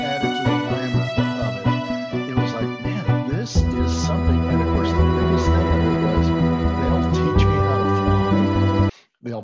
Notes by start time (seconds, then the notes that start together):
Already playing: F#5
0.00 B3
0.22 B2 F#3 B3 D4 F#4
0.46 B2 B3 D4 B4
0.70 B2 B3 F#4 E5
0.94 B2 F#3 D4
1.17 B2 B3 D4 B4
1.42 B2
1.65 B2 B3 D4 B4 E5
1.90 B3
2.12 B2 F#3 B3 D4 F#4 D5
2.37 B2 B3 D4 B4
2.60 B2 B3 F#4
2.84 B2 F#3 D4
3.08 B2 B3 D4 B4
3.32 B2
3.54 E2 E3 G3 B3 E4 B4 B5, taiko
3.79 E2 E4
4.03 E3 B3
4.27 E2 E3
4.51 E3 B3 E4
4.74 E2 G3
4.98 E2 E3 F#4
5.23 E3 B3
5.46 E2 E3 E4
5.70 E2 E4
5.94 E3 B3
6.17 E2 E3
6.40 E3 B3
6.64 E2 G3
6.88 E2 E3
7.12 E3 B3 F#4
7.36 G2 G3 D4 G4 B4 B5, taiko
7.59 G2 G4
7.83 G3 D4
8.07 G2 G3, taiko
8.31 G3 D4 E4
8.55 G2 B3
8.79 G2 G3